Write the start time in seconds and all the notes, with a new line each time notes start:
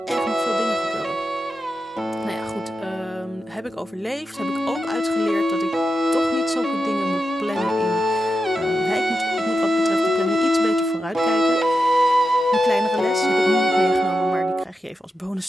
Already playing: F#3
0.09 E3 E5
0.17 C#5
0.26 E5
1.04 C#5
1.51 B4
1.96 A2 A4
4.35 C#4 C#5
4.75 F#5
4.81 E4 E5
5.27 C#5
5.73 E3 E4 E5
6.63 C#4 C#5
7.55 A2 A4 A5
7.63 B5
7.69 A4 A5
8.46 F#4 F#5
8.55 E5
8.59 F#4 F#5
9.31 F#4
9.37 E4 E5
10.03 F#4
10.27 E4 E5
11.15 E3 E4 E5
11.56 C#5
11.62 B4 B5
12.31 B4
12.53 A5
12.98 F#3 F#4 F#5
13.22 C#4
13.46 F#4
13.71 A4
13.91 C#5